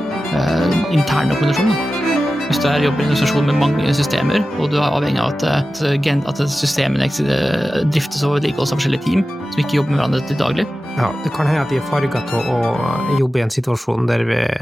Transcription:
Already playing: B1 B2 G3 A3 D4 D5
0.11 B1 B2 G3 G4 G5
0.24 F4 F5
0.36 G3 D4 D5
0.48 E4 E5
0.59 B1 B2 G3 D4 D5
0.71 F4 F5
0.83 G3 D4 D5
0.95 G4 G5
1.07 C2 C3 G4 G5
1.31 G3 E4 C5 E5
1.55 C2 C3 C4 A4 A5
1.68 G4 G5
1.79 G3 E4 C5
1.91 F4 F5
2.03 C2 C3 E4 E5
2.14 D4 D5
2.27 G3 E4 C5
2.39 E4 E5
2.50 F1 F2 B3 D4 D5
2.74 A3 C4 F4 C5
2.98 F1 F2 A3 F4 F5
3.11 E4 E5
3.23 A3 F4 C5
3.36 D4 D5
3.47 F1 F2 A3 C4 C5
3.60 E4 E5
3.73 A3 F4 C5
3.87 D4 D5
3.98 G1 G2 G3 C4 C5
4.26 G3 D4 G4
4.51 G1 G2 B3 B4
4.77 G3 D4 G4
5.02 G1 G2 D4
5.14 C4
5.29 G3 D4 G4
5.40 B3
5.53 C2 G3 E4 G5
5.78 G3 A5
6.01 F3 G3 E4 G5
6.14 B5
6.27 G3
6.39 C6
6.51 C2 F3 D4 A5
6.75 D4 D5 F5
6.99 B1 G3 D4 G5
7.23 G3 E5
7.48 F3
7.71 G3 D5
7.95 B2 G3 D4 G5
8.20 D4 E4
8.44 A2 F3 F4 A5
8.68 C4 B5
8.92 F3 B3 F4 A5
9.04 C6
9.16 C4
9.28 D6
9.40 G2 G3 D4 B5
9.64 D4 D5
9.88 E2 G3 C4 G5
10.13 G3 E5
10.36 F3
10.60 G3 C5
10.84 E3 G3 C4 G5
11.07 E4 B5
11.31 D2 F3 D4 A5
11.55 A3 B5
11.80 G3 C6
11.91 D6
12.03 A3
12.15 E6
12.27 A2 F6
12.39 E6
12.51 F4
12.63 D6
12.74 E2 G3 C4 C6
13.00 G3

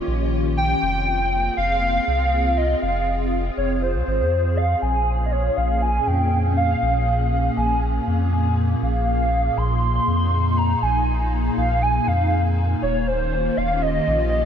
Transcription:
Already playing: D#3 A#3 C#4 F4 G4 C#5
0.07 A#1
0.57 G5
0.82 F1 C4
1.31 G#4
1.57 F1 F5
2.07 C2
2.57 D#5
2.82 F1 F5
3.57 F1 C#5
3.82 C5
3.94 C2
4.07 G#1
4.19 F2
4.57 F5
4.82 A#1 A#2 G#5
5.01 A#3
5.10 C#4
5.26 D#5
5.32 C#5
5.57 A#1 F5
5.82 G#5
6.07 F2 G5
6.57 F5
6.82 A#1
7.32 F5
7.57 A#1 G#5
8.07 F2
8.82 A#1 F5
9.51 D#4
9.57 A#1 C6
10.07 F2
10.57 A#5
10.82 A#1 G#5
11.57 A#1 F5
11.82 G#5
12.07 F2 F5
12.82 D#1 D#3 C#5
13.07 F4 C5
13.13 C#4
13.50 G4
13.57 D#1 F5
13.82 D#5
14.07 A#1
14.32 D#5

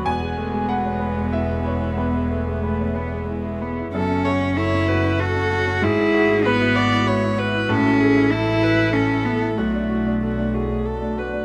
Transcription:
0.05 E1 E2 G#3 B3 G#4 E5 G#5
0.20 G#3
0.37 A3
0.53 G#3
0.69 B4 F#5
0.84 C#5
1.00 B4
1.16 G#3
1.32 E4 E5
1.47 G#3
1.64 B4 C#5
1.80 E4
1.97 E2 B4
2.13 G#3
2.30 A3
2.47 G#3
2.62 A3 B4
2.79 C#5
2.95 B3 B4
3.12 G#3
3.28 G#3 E4
3.45 G#3
3.62 B3 B4
3.78 E4
3.93 F#1 F#2 A3 C#4 F#4 A4 C#5
4.10 C#4
4.25 F#4 C#5
4.42 C#4
4.56 E4 A4 C#5
4.73 C#4
4.88 F#4 B4
5.04 C#4
5.20 F#4 A4
5.35 C#4
5.51 F#4
5.66 C#4
5.82 G#1 G#2 G#3 E4 G#4 E5
5.98 E4
6.14 F#4
6.30 E4
6.45 B3 B4
6.61 E4
6.76 F#4 D5
6.91 E4
7.07 B4 C#5
7.23 E4
7.38 F#4 B4
7.54 E4
7.69 A1 A2 A3 C#4 E4 A4
7.85 E4
8.00 G#4 A4
8.16 E4
8.31 E4 A4
8.47 E4
8.62 A4 B4
8.78 E4
8.93 C#4 A4
9.10 E4
9.25 B3 A4
9.41 E4
9.57 B1 A3 F#4 D5
9.74 D4
9.89 F#4
10.06 D4
10.22 F#4 A4
10.38 D4
10.54 F#4 G#4
10.70 D4
10.85 A4
11.02 D4
11.17 F#4 B4
11.33 D4

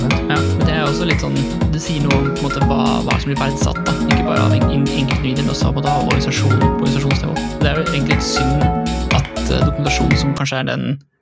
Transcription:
Already playing: B3 E4 F#4 A#4 C#5
0.00 closed hi-hat, tambourine, high conga
0.11 F#3 B3 E4 G#4, finger snap, kick, closed hi-hat, tambourine
0.36 F#2, open hi-hat, tambourine, high woodblock
0.50 closed hi-hat, tambourine
0.60 F#3 B3 E4 G#4, kick, closed hi-hat, tambourine
0.75 high conga
0.86 F#1, open hi-hat, tambourine, high woodblock
1.00 closed hi-hat, tambourine
1.11 finger snap, kick, open hi-hat, tambourine
1.36 F#1, open hi-hat, tambourine, high conga
1.50 closed hi-hat, tambourine, low conga
1.61 kick, closed hi-hat, tambourine
1.86 F#1, open hi-hat, tambourine
2.00 closed hi-hat, tambourine, high conga, low conga
2.11 F#3 B3 E4 G#4, finger snap, kick, closed hi-hat, tambourine
2.25 low conga, high woodblock
2.36 F#1, open hi-hat, tambourine
2.50 closed hi-hat, tambourine, high woodblock
2.60 F#3 A#3 C#4 D#4 F#4 G#4 C#5 G#5, kick, closed hi-hat, tambourine
2.75 high conga
2.86 G#1, open hi-hat, tambourine
3.00 closed hi-hat, tambourine
3.11 finger snap, kick, closed hi-hat, tambourine
3.36 G#1 A#5, open hi-hat, tambourine, high conga
3.50 closed hi-hat, tambourine
3.61 kick, closed hi-hat, tambourine
3.75 low conga, high woodblock
3.86 G#1, open hi-hat, tambourine, high woodblock
4.00 closed hi-hat, tambourine, high conga
4.11 F#3 A#3 C#4 G#4 F#5, finger snap, kick, closed hi-hat, tambourine
4.25 D#5
4.36 G#2, open hi-hat, tambourine, high woodblock
4.50 D#5, closed hi-hat, tambourine
4.60 F#3 A#3 C#4 G#4, kick, closed hi-hat, tambourine
4.75 high conga
4.86 G#1, open hi-hat, tambourine
5.00 closed hi-hat, tambourine
5.11 finger snap, kick, closed hi-hat, tambourine
5.36 G#1, open hi-hat, tambourine, high conga
5.50 closed hi-hat, tambourine
5.61 kick, closed hi-hat, tambourine
5.86 G#1 F#5, open hi-hat, tambourine
6.00 closed hi-hat, tambourine, high conga, low conga
6.11 F#3 A#3 C#4 G#4, finger snap, kick, closed hi-hat, tambourine
6.36 G#2, open hi-hat, tambourine
6.50 closed hi-hat, tambourine, high woodblock
6.60 F#3 A#3 C#4 G#4 A#5, kick, closed hi-hat, tambourine
6.75 high conga
6.86 G#1, open hi-hat, tambourine
7.00 closed hi-hat, tambourine
7.11 finger snap, kick, closed hi-hat, tambourine
7.36 G#1 G#5, open hi-hat, tambourine, high conga
7.50 closed hi-hat, tambourine
7.61 kick, closed hi-hat, tambourine
7.75 low conga, high woodblock
7.86 G#1, open hi-hat, tambourine, high woodblock
8.00 closed hi-hat, tambourine, high conga
8.11 E3 B3 C#4 A4 G#5, finger snap, kick, closed hi-hat, tambourine
8.36 B1 B3 E4 A4 F#5, open hi-hat, tambourine, high woodblock
8.50 closed hi-hat, tambourine
8.60 E3 B3 C#4 A4 F#5, kick, closed hi-hat, tambourine
8.75 high conga
8.86 B1, open hi-hat, tambourine
9.00 closed hi-hat, tambourine
9.11 finger snap, kick, closed hi-hat, tambourine
9.25 finger snap
9.36 B1 E5, open hi-hat, tambourine, high conga
9.50 closed hi-hat, tambourine, low conga
9.61 E5, kick, closed hi-hat, tambourine
9.86 B1 F#5, open hi-hat, tambourine
10.00 closed hi-hat, tambourine, high conga, low conga
10.11 E3 B3 C#4 A4, finger snap, kick, closed hi-hat, tambourine

